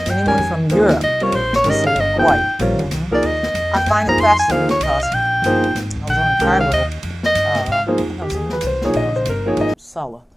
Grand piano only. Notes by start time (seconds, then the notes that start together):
0.26 D#3 G#3 C#4 G4 A#4
0.71 F3 A#3 D#4 G#4 C5
1.21 G3 C4 F4 A#4 C#5
1.65 D#3 G#3 C#4 G4 A#4
2.16 F3 A#3 D#4 G#4 C5
2.60 G3 C4 F4 A#4 C#5
3.11 F3 A#3 D#4 G#4 A#4
4.07 F3 A#3 D#4 G#4 C5
4.50 F3 A#3 D#4 G#4 C5
5.46 F3 A#3 D#4 G#4 C5
6.41 D#3 G#3 C#4 G4 A#4
7.87 F3 A#3 D#4 G#4 C5
8.22 G4
8.35 G#4
8.53 B4
8.67 C5
8.84 F3 A#3 D#4 G#4 C#5
8.97 D#5
9.16 C5
9.29 A#4
9.46 F3 A#3 D#4 G#4 C#5
9.61 D#5